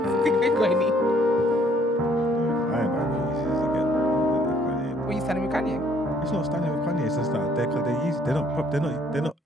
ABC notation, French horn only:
X:1
M:3/4
L:1/16
Q:1/4=58
K:Gm
V:1 name="French horn"
B2 c2 B4 B,3 C | D2 E4 F z C3 E | D8- D2 A, B, |]